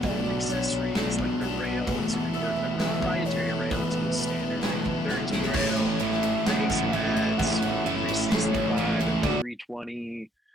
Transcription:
Already playing: overdriven electric guitar B2 F#3 B3 D4, twelve-string acoustic guitar D4
0.03 fingered electric bass B1, overdriven electric guitar B2 F#3 B3 D4, soft synth lead D5, kick, open hi-hat
0.25 fingered electric bass B1, twelve-string acoustic guitar D4
0.48 fingered electric bass B1, overdriven electric guitar B2 F#3 B3, soft synth lead C#5, open hi-hat
0.52 overdriven electric guitar D4
0.72 fingered electric bass B1, twelve-string acoustic guitar F#3
0.94 fingered electric bass B1, overdriven electric guitar B2 F#3 B3 D4, snare, open hi-hat
1.08 snare
1.17 overdriven electric guitar F#3 B3 D4, kick
1.41 fingered electric bass B1, overdriven electric guitar B2 F#3 B3 D4, open hi-hat
1.63 fingered electric bass B1, overdriven electric guitar F#3 B3 D4
1.86 fingered electric bass E1, overdriven electric guitar E3 A3 B3 E4, kick, open hi-hat
2.09 fingered electric bass E1, twelve-string acoustic guitar A4
2.32 fingered electric bass E1, overdriven electric guitar E3 A3 B3, soft synth lead E5, open hi-hat
2.36 overdriven electric guitar E4
2.55 fingered electric bass E1, twelve-string acoustic guitar B3
2.78 fingered electric bass E1, overdriven electric guitar E3 A3 B3 E4, twelve-string acoustic guitar A4, soft synth lead E5, snare, open hi-hat
2.92 snare
3.00 overdriven electric guitar A3 B3 E4, kick
3.23 fingered electric bass E1, overdriven electric guitar E3 A3 B3 E4, soft synth lead C#5, open hi-hat
3.47 fingered electric bass E1, overdriven electric guitar A3 B3 E4, twelve-string acoustic guitar A4
3.69 fingered electric bass E1, overdriven electric guitar E3 A3 B3 E4, soft synth lead B4, kick, open hi-hat
3.93 fingered electric bass E1, twelve-string acoustic guitar A4
4.16 fingered electric bass E1, overdriven electric guitar E3 A3 B3 E4, open hi-hat
4.40 fingered electric bass E1, twelve-string acoustic guitar B3
4.61 fingered electric bass E1, overdriven electric guitar E3 A3 B3 E4, twelve-string acoustic guitar A4, snare, open hi-hat
4.84 overdriven electric guitar A3 B3 E4, kick
5.07 fingered electric bass E1, overdriven electric guitar E3 A3 B3 E4, snare
5.31 fingered electric bass B1, overdriven electric guitar A3 B3 E4, twelve-string acoustic guitar A4, snare
5.42 snare
5.53 fingered electric bass A1, overdriven electric guitar A2 E3 A3 C#4 E4, soft synth lead C#5, kick, crash
5.76 overdriven electric guitar C#4 E4, ride
5.81 overdriven electric guitar A3
6.00 fingered electric bass A1, overdriven electric guitar E3 A3 C#4, soft synth lead E5, ride
6.04 overdriven electric guitar E4
6.12 snare
6.23 twelve-string acoustic guitar E4, ride
6.46 fingered electric bass E2, overdriven electric guitar A2 E3 A3 C#4 E4, twelve-string acoustic guitar G#4, soft synth lead F#5, snare, ride
6.69 fingered electric bass A1, overdriven electric guitar A3 C#4 E4, kick, ride
6.91 fingered electric bass A1, overdriven electric guitar A2 E3 A3, soft synth lead E5, ride
6.95 overdriven electric guitar C#4 E4
7.15 fingered electric bass A1, overdriven electric guitar A3 C#4 E4, ride
7.38 fingered electric bass A1, overdriven electric guitar A2 E3 A3 C#4, soft synth lead F#5, kick, ride
7.42 overdriven electric guitar E4
7.62 fingered electric bass A1, overdriven electric guitar C#4 E4, ride
7.66 overdriven electric guitar A3
7.85 fingered electric bass F#1, overdriven electric guitar E3 A3 C#4 E4, soft synth lead E5, ride
8.08 fingered electric bass A1, twelve-string acoustic guitar E4, ride
8.30 fingered electric bass A1, overdriven electric guitar A2 E3 A3 C#4 E4, twelve-string acoustic guitar G#4, soft synth lead C#5, snare, ride
8.53 fingered electric bass A1, overdriven electric guitar A3 C#4 E4, kick, ride
8.76 fingered electric bass A1, overdriven electric guitar A2 E3 A3 C#4 E4, ride
8.98 fingered electric bass C#2, overdriven electric guitar A3 C#4 E4, ride
9.22 fingered electric bass D2, overdriven electric guitar D3 A3 D4 F#4, twelve-string acoustic guitar F#3, soft synth lead D5, kick, ride

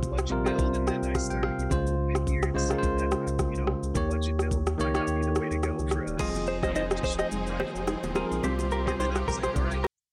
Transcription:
Already playing: sub bass C2, tine electric piano C3 G3 F4 C5
0.03 kick, shaker
0.18 cross-stick, shaker
0.30 sub bass A#1, tine electric piano C3 G3 F4 A#4
0.45 tine electric piano C3 G3 F4 C5, cross-stick, shaker
0.59 sub bass C2, kick, shaker
0.74 shaker
0.87 tine electric piano G5, cross-stick, shaker
1.02 sub bass C2, shaker
1.15 tine electric piano F5, kick, cross-stick, shaker
1.30 sub bass A#1, tine electric piano G5, shaker
1.43 tine electric piano F5, cross-stick
1.58 sub bass C2, shaker
1.70 sub bass C#2, tine electric piano C#3 G#3 F4 C5, kick, shaker
1.87 shaker
2.15 cross-stick, shaker
2.27 kick, shaker
2.42 cross-stick, shaker
2.54 sub bass C2, tine electric piano C#3 G#3 F4 C5
2.69 tine electric piano C#3 G#3 F4 A#4, cross-stick, shaker
2.79 tine electric piano C5
2.83 sub bass C#2, kick, shaker
2.98 shaker
3.11 cross-stick, shaker
3.27 sub bass C#2, shaker
3.39 kick, cross-stick, shaker
3.55 sub bass C2, shaker
3.67 cross-stick
3.83 sub bass C#2, shaker
3.94 sub bass D#2, tine electric piano D#3 A#3 G4 C#5, kick, shaker
4.11 shaker
4.22 shaker
4.39 cross-stick, shaker
4.51 kick, shaker
4.67 cross-stick, shaker
4.78 sub bass C#2, tine electric piano D#3 A#3 G4 C#5, shaker
4.94 tine electric piano D#3 A#3 G4 C#5, cross-stick, shaker
5.07 sub bass D#2, shaker
5.22 shaker
5.35 cross-stick, shaker
5.51 sub bass D#2, shaker
5.63 cross-stick, shaker
5.79 sub bass C#2, shaker
5.91 cross-stick, shaker
6.07 sub bass D#1, shaker
6.18 sub bass F1, tine electric piano F3 C4 G#4 D#5, string section F3 C4 D#4 G#4, clean electric guitar F4 G#4, kick, crash, low conga, shaker
6.35 low bongo, shaker
6.47 clean electric guitar G#4 C5, shaker
6.63 clean electric guitar C5 D#5, kick, cross-stick, shaker
6.76 clean electric guitar C5 D#5, high bongo, shaker
6.91 cross-stick, shaker
7.03 sub bass D#1, clean electric guitar G#4 C5, kick, shaker
7.19 clean electric guitar C5 D#5, cross-stick, shaker
7.31 sub bass F1, low conga, shaker
7.47 shaker
7.60 clean electric guitar G#4 C5, cross-stick, low bongo
7.75 sub bass F1, shaker
7.87 cross-stick, high bongo, shaker
8.03 sub bass D#1, low bongo, shaker
8.14 tine electric piano F3 C4 G#4 A#4, clean electric guitar F4 G#4, cross-stick, low conga, shaker
8.31 sub bass A#1, high bongo, shaker
8.42 sub bass C2, tine electric piano C3 G3 F4 C5, string section C3 F4 G4, clean electric guitar C4 G4, low conga, shaker
8.59 low bongo, shaker
8.71 clean electric guitar G4 A#4, shaker
8.87 clean electric guitar G#4 C5, kick, cross-stick, shaker
9.00 clean electric guitar G4 C5, high bongo, shaker
9.15 cross-stick, shaker
9.28 sub bass A#1, clean electric guitar G4 A#4, kick, shaker
9.43 clean electric guitar G#4 C5, cross-stick, shaker
9.56 sub bass C2, kick, low conga, shaker
9.71 shaker

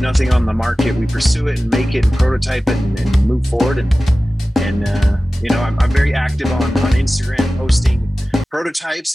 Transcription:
Already playing: fingered electric bass A1
0.15 kick, closed hi-hat
0.24 snare
0.31 fingered electric bass F1, kick, closed hi-hat
0.63 closed hi-hat
0.78 fingered electric bass A#1, snare, closed hi-hat
1.09 closed hi-hat
1.17 snare
1.25 fingered electric bass A#1, kick, closed hi-hat
1.56 closed hi-hat
1.72 fingered electric bass A1, snare, closed hi-hat
2.03 kick, closed hi-hat
2.12 snare
2.19 fingered electric bass G1, kick, closed hi-hat
2.51 closed hi-hat
2.67 fingered electric bass A1, snare, closed hi-hat
2.97 fingered electric bass A#1, closed hi-hat
3.05 snare
3.13 fingered electric bass C2, kick, closed hi-hat
3.44 closed hi-hat
3.60 fingered electric bass A#1, snare, closed hi-hat
3.91 kick, closed hi-hat
4.00 snare
4.06 fingered electric bass A1, kick, closed hi-hat
4.39 closed hi-hat
4.56 fingered electric bass F1, snare, closed hi-hat
4.86 fingered electric bass G1, closed hi-hat
4.94 snare
5.02 fingered electric bass F1, kick, closed hi-hat
5.33 closed hi-hat
5.49 fingered electric bass A1, snare, closed hi-hat
5.80 kick, closed hi-hat
5.89 snare
5.96 fingered electric bass D2, kick, closed hi-hat
6.29 closed hi-hat
6.44 fingered electric bass D#1, snare
6.60 snare
6.75 fingered electric bass F#1, snare
6.84 snare
6.92 fingered electric bass G1, kick, closed hi-hat
7.23 closed hi-hat
7.38 fingered electric bass F1, snare, closed hi-hat
7.69 fingered electric bass A#1, kick, closed hi-hat
7.85 fingered electric bass G1, kick, closed hi-hat
8.18 closed hi-hat
8.33 fingered electric bass A1, snare, closed hi-hat

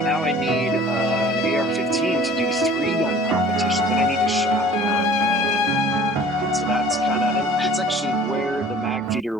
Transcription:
Already playing: felt piano A2 B3 E4 C#5, string section B3 E4 C#5, violin section F#5
0.00 felt piano E3, cello G#3
0.24 felt piano B3
0.48 felt piano B2, string section B4, violin section E5
0.72 felt piano E4
0.95 felt piano B3
1.18 felt piano B4
1.43 felt piano E4
1.67 felt piano B3
1.88 cello C#4, felt piano E4, violin section E5
2.15 felt piano B4
2.36 cello B3, felt piano B3
2.61 felt piano E4
2.83 cello A3, felt piano G#4
3.07 felt piano B3
3.30 felt piano F#2, string section F#3 G#4 C#5, violin section F#5
3.56 felt piano G#4
3.79 felt piano A3
4.02 felt piano C#5
4.26 felt piano G#4
4.50 felt piano A3
4.73 cello G#3, felt piano G#4, violin section G#5
4.96 felt piano C#5
5.20 cello F#3, felt piano A3
5.44 felt piano G#4
5.67 felt piano C#3, cello G#3
5.92 felt piano A3
6.16 felt piano D2, cello A3, string section F#4 D5, violin section F#5
6.41 felt piano F#4
6.66 felt piano A3
6.91 felt piano D5
7.15 felt piano F#4
7.40 felt piano A3
7.64 felt piano F#4
7.88 felt piano D5
8.12 felt piano A3
8.36 felt piano F#4
8.60 felt piano A2
8.84 felt piano A3
9.07 felt piano A2, cello B3, string section B3 E4 C#5, violin section C#5

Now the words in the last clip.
now I need uh, an AR-15 to do three gun competitions, and I need a shotgun, and and so that's kind of and that's actually where the mag feeder